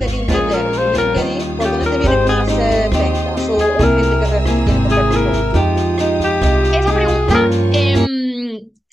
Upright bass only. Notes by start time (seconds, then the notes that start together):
Already playing: G#1
0.28 A#1
1.16 D#2
2.04 G#1
2.92 D#2
3.79 C2
4.66 G#1
5.54 F2
6.42 C2
7.29 G2